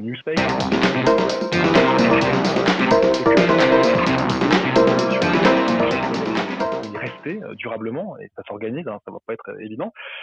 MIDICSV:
0, 0, Header, 1, 6, 480
1, 0, Start_track
1, 0, Tempo, 461538
1, 386, Time_signature, 4, 2, 24, 8
1, 10496, End_track
2, 0, Start_track
2, 0, Title_t, "Synth stab"
2, 0, Program_c, 0, 62
2, 1109, Note_on_c, 0, 64, 82
2, 1109, Note_on_c, 0, 70, 80
2, 1109, Note_on_c, 0, 72, 92
2, 1799, Note_off_c, 0, 64, 0
2, 1799, Note_off_c, 0, 70, 0
2, 1799, Note_off_c, 0, 72, 0
2, 1828, Note_on_c, 0, 64, 102
2, 1828, Note_on_c, 0, 70, 96
2, 1828, Note_on_c, 0, 72, 114
2, 1930, Note_off_c, 0, 64, 0
2, 1930, Note_off_c, 0, 70, 0
2, 1930, Note_off_c, 0, 72, 0
2, 1950, Note_on_c, 0, 64, 81
2, 1950, Note_on_c, 0, 70, 74
2, 1951, Note_on_c, 0, 72, 85
2, 2085, Note_off_c, 0, 64, 0
2, 2085, Note_off_c, 0, 70, 0
2, 2085, Note_off_c, 0, 72, 0
2, 2190, Note_on_c, 0, 70, 72
2, 2191, Note_on_c, 0, 64, 85
2, 2191, Note_on_c, 0, 74, 91
2, 2325, Note_off_c, 0, 64, 0
2, 2325, Note_off_c, 0, 70, 0
2, 2325, Note_off_c, 0, 74, 0
2, 3028, Note_on_c, 0, 64, 92
2, 3029, Note_on_c, 0, 70, 85
2, 3029, Note_on_c, 0, 72, 98
2, 3248, Note_off_c, 0, 64, 0
2, 3248, Note_off_c, 0, 70, 0
2, 3248, Note_off_c, 0, 72, 0
2, 3386, Note_on_c, 0, 74, 105
2, 3387, Note_on_c, 0, 64, 94
2, 3387, Note_on_c, 0, 70, 90
2, 3590, Note_off_c, 0, 74, 0
2, 3591, Note_off_c, 0, 64, 0
2, 3591, Note_off_c, 0, 70, 0
2, 3628, Note_on_c, 0, 64, 88
2, 3628, Note_on_c, 0, 70, 77
2, 3628, Note_on_c, 0, 72, 98
2, 3838, Note_off_c, 0, 64, 0
2, 3838, Note_off_c, 0, 70, 0
2, 3839, Note_off_c, 0, 72, 0
2, 3867, Note_on_c, 0, 72, 113
2, 3868, Note_on_c, 0, 64, 97
2, 3868, Note_on_c, 0, 70, 90
2, 4087, Note_off_c, 0, 64, 0
2, 4087, Note_off_c, 0, 70, 0
2, 4087, Note_off_c, 0, 72, 0
2, 4949, Note_on_c, 0, 64, 86
2, 4949, Note_on_c, 0, 70, 79
2, 4949, Note_on_c, 0, 72, 97
2, 5639, Note_off_c, 0, 64, 0
2, 5639, Note_off_c, 0, 70, 0
2, 5639, Note_off_c, 0, 72, 0
2, 5669, Note_on_c, 0, 64, 98
2, 5669, Note_on_c, 0, 70, 93
2, 5669, Note_on_c, 0, 72, 111
2, 5771, Note_off_c, 0, 64, 0
2, 5771, Note_off_c, 0, 70, 0
2, 5771, Note_off_c, 0, 72, 0
2, 5790, Note_on_c, 0, 64, 79
2, 5790, Note_on_c, 0, 70, 72
2, 5791, Note_on_c, 0, 72, 88
2, 5925, Note_off_c, 0, 64, 0
2, 5925, Note_off_c, 0, 70, 0
2, 5925, Note_off_c, 0, 72, 0
2, 6029, Note_on_c, 0, 64, 85
2, 6029, Note_on_c, 0, 70, 76
2, 6031, Note_on_c, 0, 74, 87
2, 6164, Note_off_c, 0, 64, 0
2, 6164, Note_off_c, 0, 70, 0
2, 6165, Note_off_c, 0, 74, 0
2, 6865, Note_on_c, 0, 64, 93
2, 6867, Note_on_c, 0, 70, 84
2, 6867, Note_on_c, 0, 72, 102
2, 7086, Note_off_c, 0, 64, 0
2, 7087, Note_off_c, 0, 70, 0
2, 7087, Note_off_c, 0, 72, 0
2, 7226, Note_on_c, 0, 74, 101
2, 7227, Note_on_c, 0, 64, 90
2, 7227, Note_on_c, 0, 70, 87
2, 7322, Note_off_c, 0, 64, 0
2, 7322, Note_off_c, 0, 70, 0
2, 7322, Note_off_c, 0, 74, 0
2, 7346, Note_on_c, 0, 64, 96
2, 7346, Note_on_c, 0, 72, 111
2, 7348, Note_on_c, 0, 70, 89
2, 8052, Note_off_c, 0, 64, 0
2, 8052, Note_off_c, 0, 72, 0
2, 8053, Note_off_c, 0, 70, 0
2, 10496, End_track
3, 0, Start_track
3, 0, Title_t, "Analog synth pad"
3, 0, Program_c, 1, 89
3, 4229, Note_on_c, 1, 55, 75
3, 4232, Note_on_c, 1, 48, 83
3, 4232, Note_on_c, 1, 64, 88
3, 4233, Note_on_c, 1, 58, 76
3, 8029, Note_off_c, 1, 55, 0
3, 8030, Note_off_c, 1, 64, 0
3, 8031, Note_off_c, 1, 48, 0
3, 8031, Note_off_c, 1, 58, 0
3, 10496, End_track
4, 0, Start_track
4, 0, Title_t, "Distorted electric guitar"
4, 0, Program_c, 2, 30
4, 387, Note_on_c, 2, 48, 103
4, 464, Note_off_c, 2, 48, 0
4, 986, Note_on_c, 2, 48, 94
4, 1032, Note_off_c, 2, 48, 0
4, 1584, Note_on_c, 2, 53, 76
4, 1694, Note_off_c, 2, 53, 0
4, 1707, Note_on_c, 2, 52, 101
4, 1820, Note_off_c, 2, 52, 0
4, 1826, Note_on_c, 2, 48, 81
4, 2054, Note_off_c, 2, 48, 0
4, 2066, Note_on_c, 2, 46, 79
4, 2143, Note_off_c, 2, 46, 0
4, 2305, Note_on_c, 2, 48, 104
4, 2382, Note_off_c, 2, 48, 0
4, 2908, Note_on_c, 2, 48, 96
4, 2953, Note_off_c, 2, 48, 0
4, 3507, Note_on_c, 2, 53, 79
4, 3616, Note_off_c, 2, 53, 0
4, 3629, Note_on_c, 2, 52, 104
4, 3741, Note_off_c, 2, 52, 0
4, 3745, Note_on_c, 2, 48, 80
4, 3973, Note_off_c, 2, 48, 0
4, 3985, Note_on_c, 2, 46, 80
4, 4063, Note_off_c, 2, 46, 0
4, 4224, Note_on_c, 2, 48, 99
4, 4302, Note_off_c, 2, 48, 0
4, 4828, Note_on_c, 2, 48, 96
4, 4873, Note_off_c, 2, 48, 0
4, 5427, Note_on_c, 2, 53, 77
4, 5536, Note_off_c, 2, 53, 0
4, 5551, Note_on_c, 2, 52, 107
4, 5662, Note_off_c, 2, 52, 0
4, 5668, Note_on_c, 2, 48, 85
4, 5895, Note_off_c, 2, 48, 0
4, 5909, Note_on_c, 2, 46, 80
4, 5985, Note_off_c, 2, 46, 0
4, 6149, Note_on_c, 2, 48, 104
4, 6225, Note_off_c, 2, 48, 0
4, 6748, Note_on_c, 2, 48, 94
4, 6793, Note_off_c, 2, 48, 0
4, 7346, Note_on_c, 2, 53, 79
4, 7455, Note_off_c, 2, 53, 0
4, 7468, Note_on_c, 2, 52, 112
4, 7580, Note_off_c, 2, 52, 0
4, 7587, Note_on_c, 2, 48, 81
4, 7814, Note_off_c, 2, 48, 0
4, 7827, Note_on_c, 2, 46, 82
4, 7904, Note_off_c, 2, 46, 0
4, 10496, End_track
5, 0, Start_track
5, 0, Title_t, "Detuned saw bass"
5, 0, Program_c, 3, 39
5, 386, Note_on_c, 3, 36, 98
5, 699, Note_off_c, 3, 36, 0
5, 749, Note_on_c, 3, 36, 77
5, 837, Note_off_c, 3, 36, 0
5, 1229, Note_on_c, 3, 36, 81
5, 1317, Note_off_c, 3, 36, 0
5, 1585, Note_on_c, 3, 31, 103
5, 1899, Note_off_c, 3, 31, 0
5, 1949, Note_on_c, 3, 36, 94
5, 2620, Note_off_c, 3, 36, 0
5, 2668, Note_on_c, 3, 36, 84
5, 2757, Note_off_c, 3, 36, 0
5, 3148, Note_on_c, 3, 36, 83
5, 3237, Note_off_c, 3, 36, 0
5, 3627, Note_on_c, 3, 31, 86
5, 4179, Note_off_c, 3, 31, 0
5, 4228, Note_on_c, 3, 36, 99
5, 4540, Note_off_c, 3, 36, 0
5, 4586, Note_on_c, 3, 36, 81
5, 4676, Note_off_c, 3, 36, 0
5, 5066, Note_on_c, 3, 36, 80
5, 5156, Note_off_c, 3, 36, 0
5, 5427, Note_on_c, 3, 31, 98
5, 5739, Note_off_c, 3, 31, 0
5, 5787, Note_on_c, 3, 36, 97
5, 6459, Note_off_c, 3, 36, 0
5, 6510, Note_on_c, 3, 36, 85
5, 6597, Note_off_c, 3, 36, 0
5, 6989, Note_on_c, 3, 36, 85
5, 7077, Note_off_c, 3, 36, 0
5, 7346, Note_on_c, 3, 31, 103
5, 7437, Note_off_c, 3, 31, 0
5, 7468, Note_on_c, 3, 31, 80
5, 8019, Note_off_c, 3, 31, 0
5, 10496, End_track
6, 0, Start_track
6, 0, Title_t, "Drums"
6, 386, Note_on_c, 9, 36, 108
6, 386, Note_on_c, 9, 54, 45
6, 387, Note_on_c, 9, 42, 90
6, 490, Note_off_c, 9, 36, 0
6, 490, Note_off_c, 9, 54, 0
6, 491, Note_off_c, 9, 42, 0
6, 508, Note_on_c, 9, 42, 46
6, 508, Note_on_c, 9, 54, 30
6, 612, Note_off_c, 9, 42, 0
6, 612, Note_off_c, 9, 54, 0
6, 626, Note_on_c, 9, 36, 101
6, 626, Note_on_c, 9, 42, 75
6, 627, Note_on_c, 9, 54, 79
6, 730, Note_off_c, 9, 36, 0
6, 730, Note_off_c, 9, 42, 0
6, 731, Note_off_c, 9, 54, 0
6, 745, Note_on_c, 9, 63, 61
6, 748, Note_on_c, 9, 38, 51
6, 749, Note_on_c, 9, 54, 34
6, 752, Note_on_c, 9, 62, 70
6, 849, Note_off_c, 9, 63, 0
6, 852, Note_off_c, 9, 38, 0
6, 853, Note_off_c, 9, 54, 0
6, 856, Note_off_c, 9, 62, 0
6, 866, Note_on_c, 9, 38, 116
6, 866, Note_on_c, 9, 42, 92
6, 867, Note_on_c, 9, 39, 100
6, 867, Note_on_c, 9, 54, 43
6, 970, Note_off_c, 9, 38, 0
6, 970, Note_off_c, 9, 42, 0
6, 971, Note_off_c, 9, 39, 0
6, 971, Note_off_c, 9, 54, 0
6, 1097, Note_on_c, 9, 63, 60
6, 1107, Note_on_c, 9, 42, 72
6, 1107, Note_on_c, 9, 54, 76
6, 1201, Note_off_c, 9, 63, 0
6, 1211, Note_off_c, 9, 42, 0
6, 1211, Note_off_c, 9, 54, 0
6, 1228, Note_on_c, 9, 54, 35
6, 1229, Note_on_c, 9, 38, 53
6, 1332, Note_off_c, 9, 54, 0
6, 1333, Note_off_c, 9, 38, 0
6, 1346, Note_on_c, 9, 42, 92
6, 1346, Note_on_c, 9, 54, 47
6, 1450, Note_off_c, 9, 42, 0
6, 1450, Note_off_c, 9, 54, 0
6, 1467, Note_on_c, 9, 62, 49
6, 1468, Note_on_c, 9, 54, 32
6, 1571, Note_off_c, 9, 62, 0
6, 1572, Note_off_c, 9, 54, 0
6, 1585, Note_on_c, 9, 42, 71
6, 1586, Note_on_c, 9, 36, 101
6, 1587, Note_on_c, 9, 54, 80
6, 1689, Note_off_c, 9, 42, 0
6, 1690, Note_off_c, 9, 36, 0
6, 1691, Note_off_c, 9, 54, 0
6, 1706, Note_on_c, 9, 38, 53
6, 1707, Note_on_c, 9, 54, 33
6, 1810, Note_off_c, 9, 38, 0
6, 1811, Note_off_c, 9, 54, 0
6, 1824, Note_on_c, 9, 38, 119
6, 1824, Note_on_c, 9, 42, 93
6, 1827, Note_on_c, 9, 39, 108
6, 1827, Note_on_c, 9, 54, 46
6, 1928, Note_off_c, 9, 38, 0
6, 1928, Note_off_c, 9, 42, 0
6, 1931, Note_off_c, 9, 39, 0
6, 1931, Note_off_c, 9, 54, 0
6, 1948, Note_on_c, 9, 54, 31
6, 2052, Note_off_c, 9, 54, 0
6, 2063, Note_on_c, 9, 64, 84
6, 2065, Note_on_c, 9, 42, 73
6, 2065, Note_on_c, 9, 54, 77
6, 2167, Note_off_c, 9, 64, 0
6, 2169, Note_off_c, 9, 42, 0
6, 2169, Note_off_c, 9, 54, 0
6, 2187, Note_on_c, 9, 36, 100
6, 2187, Note_on_c, 9, 54, 33
6, 2291, Note_off_c, 9, 36, 0
6, 2291, Note_off_c, 9, 54, 0
6, 2303, Note_on_c, 9, 42, 87
6, 2305, Note_on_c, 9, 36, 111
6, 2305, Note_on_c, 9, 54, 44
6, 2407, Note_off_c, 9, 42, 0
6, 2409, Note_off_c, 9, 36, 0
6, 2409, Note_off_c, 9, 54, 0
6, 2426, Note_on_c, 9, 38, 47
6, 2427, Note_on_c, 9, 54, 31
6, 2530, Note_off_c, 9, 38, 0
6, 2531, Note_off_c, 9, 54, 0
6, 2545, Note_on_c, 9, 38, 42
6, 2545, Note_on_c, 9, 42, 74
6, 2545, Note_on_c, 9, 54, 82
6, 2551, Note_on_c, 9, 64, 74
6, 2649, Note_off_c, 9, 38, 0
6, 2649, Note_off_c, 9, 42, 0
6, 2649, Note_off_c, 9, 54, 0
6, 2655, Note_off_c, 9, 64, 0
6, 2664, Note_on_c, 9, 63, 74
6, 2666, Note_on_c, 9, 38, 46
6, 2666, Note_on_c, 9, 54, 32
6, 2668, Note_on_c, 9, 62, 67
6, 2768, Note_off_c, 9, 63, 0
6, 2770, Note_off_c, 9, 38, 0
6, 2770, Note_off_c, 9, 54, 0
6, 2772, Note_off_c, 9, 62, 0
6, 2784, Note_on_c, 9, 38, 121
6, 2784, Note_on_c, 9, 42, 91
6, 2786, Note_on_c, 9, 39, 102
6, 2786, Note_on_c, 9, 54, 44
6, 2888, Note_off_c, 9, 38, 0
6, 2888, Note_off_c, 9, 42, 0
6, 2890, Note_off_c, 9, 39, 0
6, 2890, Note_off_c, 9, 54, 0
6, 2901, Note_on_c, 9, 63, 68
6, 2906, Note_on_c, 9, 38, 45
6, 3005, Note_off_c, 9, 63, 0
6, 3010, Note_off_c, 9, 38, 0
6, 3024, Note_on_c, 9, 42, 69
6, 3025, Note_on_c, 9, 54, 83
6, 3026, Note_on_c, 9, 36, 95
6, 3026, Note_on_c, 9, 63, 64
6, 3032, Note_on_c, 9, 62, 37
6, 3128, Note_off_c, 9, 42, 0
6, 3129, Note_off_c, 9, 54, 0
6, 3130, Note_off_c, 9, 36, 0
6, 3130, Note_off_c, 9, 63, 0
6, 3136, Note_off_c, 9, 62, 0
6, 3146, Note_on_c, 9, 38, 46
6, 3148, Note_on_c, 9, 54, 35
6, 3250, Note_off_c, 9, 38, 0
6, 3252, Note_off_c, 9, 54, 0
6, 3265, Note_on_c, 9, 42, 92
6, 3267, Note_on_c, 9, 54, 47
6, 3369, Note_off_c, 9, 42, 0
6, 3371, Note_off_c, 9, 54, 0
6, 3387, Note_on_c, 9, 54, 31
6, 3388, Note_on_c, 9, 36, 94
6, 3491, Note_off_c, 9, 54, 0
6, 3492, Note_off_c, 9, 36, 0
6, 3505, Note_on_c, 9, 38, 123
6, 3505, Note_on_c, 9, 42, 74
6, 3505, Note_on_c, 9, 54, 81
6, 3507, Note_on_c, 9, 64, 79
6, 3609, Note_off_c, 9, 38, 0
6, 3609, Note_off_c, 9, 42, 0
6, 3609, Note_off_c, 9, 54, 0
6, 3611, Note_off_c, 9, 64, 0
6, 3628, Note_on_c, 9, 38, 55
6, 3628, Note_on_c, 9, 54, 35
6, 3732, Note_off_c, 9, 38, 0
6, 3732, Note_off_c, 9, 54, 0
6, 3746, Note_on_c, 9, 39, 114
6, 3746, Note_on_c, 9, 54, 46
6, 3747, Note_on_c, 9, 42, 90
6, 3850, Note_off_c, 9, 39, 0
6, 3850, Note_off_c, 9, 54, 0
6, 3851, Note_off_c, 9, 42, 0
6, 3868, Note_on_c, 9, 54, 31
6, 3972, Note_off_c, 9, 54, 0
6, 3985, Note_on_c, 9, 54, 74
6, 3987, Note_on_c, 9, 42, 72
6, 4089, Note_off_c, 9, 54, 0
6, 4091, Note_off_c, 9, 42, 0
6, 4102, Note_on_c, 9, 64, 81
6, 4108, Note_on_c, 9, 54, 33
6, 4109, Note_on_c, 9, 36, 100
6, 4206, Note_off_c, 9, 64, 0
6, 4212, Note_off_c, 9, 54, 0
6, 4213, Note_off_c, 9, 36, 0
6, 4226, Note_on_c, 9, 54, 44
6, 4228, Note_on_c, 9, 36, 111
6, 4228, Note_on_c, 9, 42, 86
6, 4330, Note_off_c, 9, 54, 0
6, 4332, Note_off_c, 9, 36, 0
6, 4332, Note_off_c, 9, 42, 0
6, 4348, Note_on_c, 9, 54, 31
6, 4350, Note_on_c, 9, 42, 45
6, 4452, Note_off_c, 9, 54, 0
6, 4454, Note_off_c, 9, 42, 0
6, 4467, Note_on_c, 9, 36, 101
6, 4467, Note_on_c, 9, 42, 72
6, 4467, Note_on_c, 9, 54, 80
6, 4571, Note_off_c, 9, 36, 0
6, 4571, Note_off_c, 9, 42, 0
6, 4571, Note_off_c, 9, 54, 0
6, 4588, Note_on_c, 9, 38, 49
6, 4588, Note_on_c, 9, 54, 31
6, 4590, Note_on_c, 9, 63, 72
6, 4594, Note_on_c, 9, 62, 72
6, 4692, Note_off_c, 9, 38, 0
6, 4692, Note_off_c, 9, 54, 0
6, 4694, Note_off_c, 9, 63, 0
6, 4698, Note_off_c, 9, 62, 0
6, 4706, Note_on_c, 9, 38, 121
6, 4706, Note_on_c, 9, 39, 102
6, 4706, Note_on_c, 9, 42, 89
6, 4706, Note_on_c, 9, 54, 42
6, 4810, Note_off_c, 9, 38, 0
6, 4810, Note_off_c, 9, 39, 0
6, 4810, Note_off_c, 9, 42, 0
6, 4810, Note_off_c, 9, 54, 0
6, 4946, Note_on_c, 9, 42, 72
6, 4946, Note_on_c, 9, 54, 81
6, 4949, Note_on_c, 9, 63, 74
6, 5050, Note_off_c, 9, 42, 0
6, 5050, Note_off_c, 9, 54, 0
6, 5053, Note_off_c, 9, 63, 0
6, 5068, Note_on_c, 9, 38, 54
6, 5070, Note_on_c, 9, 54, 35
6, 5172, Note_off_c, 9, 38, 0
6, 5174, Note_off_c, 9, 54, 0
6, 5187, Note_on_c, 9, 42, 96
6, 5188, Note_on_c, 9, 54, 46
6, 5291, Note_off_c, 9, 42, 0
6, 5292, Note_off_c, 9, 54, 0
6, 5308, Note_on_c, 9, 54, 32
6, 5308, Note_on_c, 9, 62, 54
6, 5412, Note_off_c, 9, 54, 0
6, 5412, Note_off_c, 9, 62, 0
6, 5425, Note_on_c, 9, 42, 75
6, 5425, Note_on_c, 9, 54, 78
6, 5426, Note_on_c, 9, 36, 103
6, 5529, Note_off_c, 9, 42, 0
6, 5529, Note_off_c, 9, 54, 0
6, 5530, Note_off_c, 9, 36, 0
6, 5547, Note_on_c, 9, 38, 53
6, 5547, Note_on_c, 9, 54, 33
6, 5651, Note_off_c, 9, 38, 0
6, 5651, Note_off_c, 9, 54, 0
6, 5664, Note_on_c, 9, 39, 113
6, 5664, Note_on_c, 9, 54, 44
6, 5666, Note_on_c, 9, 38, 120
6, 5666, Note_on_c, 9, 42, 91
6, 5768, Note_off_c, 9, 39, 0
6, 5768, Note_off_c, 9, 54, 0
6, 5770, Note_off_c, 9, 38, 0
6, 5770, Note_off_c, 9, 42, 0
6, 5787, Note_on_c, 9, 54, 32
6, 5891, Note_off_c, 9, 54, 0
6, 5905, Note_on_c, 9, 54, 73
6, 5906, Note_on_c, 9, 42, 71
6, 5908, Note_on_c, 9, 64, 86
6, 6009, Note_off_c, 9, 54, 0
6, 6010, Note_off_c, 9, 42, 0
6, 6012, Note_off_c, 9, 64, 0
6, 6026, Note_on_c, 9, 54, 34
6, 6028, Note_on_c, 9, 36, 101
6, 6130, Note_off_c, 9, 54, 0
6, 6132, Note_off_c, 9, 36, 0
6, 6145, Note_on_c, 9, 42, 93
6, 6145, Note_on_c, 9, 54, 43
6, 6146, Note_on_c, 9, 36, 112
6, 6249, Note_off_c, 9, 42, 0
6, 6249, Note_off_c, 9, 54, 0
6, 6250, Note_off_c, 9, 36, 0
6, 6267, Note_on_c, 9, 54, 29
6, 6268, Note_on_c, 9, 38, 49
6, 6371, Note_off_c, 9, 54, 0
6, 6372, Note_off_c, 9, 38, 0
6, 6386, Note_on_c, 9, 54, 74
6, 6387, Note_on_c, 9, 38, 41
6, 6387, Note_on_c, 9, 42, 73
6, 6388, Note_on_c, 9, 64, 81
6, 6490, Note_off_c, 9, 54, 0
6, 6491, Note_off_c, 9, 38, 0
6, 6491, Note_off_c, 9, 42, 0
6, 6492, Note_off_c, 9, 64, 0
6, 6504, Note_on_c, 9, 62, 67
6, 6506, Note_on_c, 9, 63, 74
6, 6508, Note_on_c, 9, 38, 47
6, 6509, Note_on_c, 9, 54, 33
6, 6608, Note_off_c, 9, 62, 0
6, 6610, Note_off_c, 9, 63, 0
6, 6612, Note_off_c, 9, 38, 0
6, 6613, Note_off_c, 9, 54, 0
6, 6626, Note_on_c, 9, 38, 120
6, 6626, Note_on_c, 9, 39, 111
6, 6626, Note_on_c, 9, 42, 89
6, 6626, Note_on_c, 9, 54, 40
6, 6730, Note_off_c, 9, 38, 0
6, 6730, Note_off_c, 9, 39, 0
6, 6730, Note_off_c, 9, 42, 0
6, 6730, Note_off_c, 9, 54, 0
6, 6743, Note_on_c, 9, 63, 64
6, 6748, Note_on_c, 9, 38, 42
6, 6847, Note_off_c, 9, 63, 0
6, 6852, Note_off_c, 9, 38, 0
6, 6857, Note_on_c, 9, 63, 60
6, 6862, Note_on_c, 9, 62, 36
6, 6865, Note_on_c, 9, 42, 70
6, 6866, Note_on_c, 9, 36, 98
6, 6867, Note_on_c, 9, 54, 79
6, 6961, Note_off_c, 9, 63, 0
6, 6966, Note_off_c, 9, 62, 0
6, 6969, Note_off_c, 9, 42, 0
6, 6970, Note_off_c, 9, 36, 0
6, 6971, Note_off_c, 9, 54, 0
6, 6988, Note_on_c, 9, 38, 46
6, 6988, Note_on_c, 9, 54, 33
6, 7092, Note_off_c, 9, 38, 0
6, 7092, Note_off_c, 9, 54, 0
6, 7106, Note_on_c, 9, 42, 87
6, 7106, Note_on_c, 9, 54, 43
6, 7210, Note_off_c, 9, 42, 0
6, 7210, Note_off_c, 9, 54, 0
6, 7228, Note_on_c, 9, 36, 98
6, 7228, Note_on_c, 9, 54, 31
6, 7332, Note_off_c, 9, 36, 0
6, 7332, Note_off_c, 9, 54, 0
6, 7339, Note_on_c, 9, 64, 83
6, 7346, Note_on_c, 9, 38, 120
6, 7346, Note_on_c, 9, 42, 71
6, 7347, Note_on_c, 9, 54, 74
6, 7443, Note_off_c, 9, 64, 0
6, 7450, Note_off_c, 9, 38, 0
6, 7450, Note_off_c, 9, 42, 0
6, 7451, Note_off_c, 9, 54, 0
6, 7468, Note_on_c, 9, 38, 54
6, 7468, Note_on_c, 9, 54, 31
6, 7572, Note_off_c, 9, 38, 0
6, 7572, Note_off_c, 9, 54, 0
6, 7586, Note_on_c, 9, 42, 82
6, 7587, Note_on_c, 9, 39, 111
6, 7587, Note_on_c, 9, 54, 41
6, 7690, Note_off_c, 9, 42, 0
6, 7691, Note_off_c, 9, 39, 0
6, 7691, Note_off_c, 9, 54, 0
6, 7710, Note_on_c, 9, 54, 29
6, 7814, Note_off_c, 9, 54, 0
6, 7826, Note_on_c, 9, 36, 87
6, 7826, Note_on_c, 9, 42, 67
6, 7828, Note_on_c, 9, 54, 71
6, 7930, Note_off_c, 9, 36, 0
6, 7930, Note_off_c, 9, 42, 0
6, 7932, Note_off_c, 9, 54, 0
6, 7945, Note_on_c, 9, 64, 82
6, 7949, Note_on_c, 9, 38, 51
6, 7950, Note_on_c, 9, 54, 31
6, 8049, Note_off_c, 9, 64, 0
6, 8053, Note_off_c, 9, 38, 0
6, 8054, Note_off_c, 9, 54, 0
6, 10496, End_track
0, 0, End_of_file